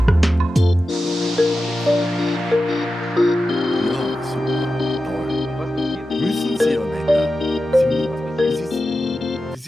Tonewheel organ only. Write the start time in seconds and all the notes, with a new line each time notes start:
0.56 C4 F4 A4
0.88 D4 F4 A#4
1.38 D4 F4 A#4
1.86 D4 F4 A#4
2.19 D4 F4 A#4
2.69 D4 F4 A#4
3.16 D4 F4 A#4
3.49 C4 D#4 G4
3.99 C4 D#4 G4
4.47 C4 D#4 G4
4.80 C4 D#4 G4
5.29 C4 D#4 G4
5.78 C4 D#4 G4
6.10 A#3 D#4 G4
6.60 A#3 D#4 G4
7.08 A#3 D#4 G4
7.40 A#3 D#4 G4
7.90 A#3 D#4 G4
8.38 A#3 D#4 G4
8.71 A3 C4 F4
9.21 A3 C4 F4